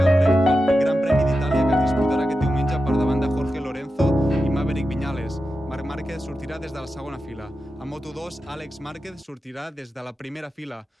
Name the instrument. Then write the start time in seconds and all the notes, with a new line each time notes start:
grand piano
Already playing: F#2 C#5
0.06 D#5
0.25 A3 C#4 F#4 E5
0.46 F#5
0.68 C#5
1.10 C#2 D#5
1.51 G#3 C4 D#4 E5
1.72 F#5
1.97 G#3 C4 D#4
2.40 C#2
2.88 G#3 C4 D#4
3.99 C#2 G#2 E3 G#3 C#4 E4 C#5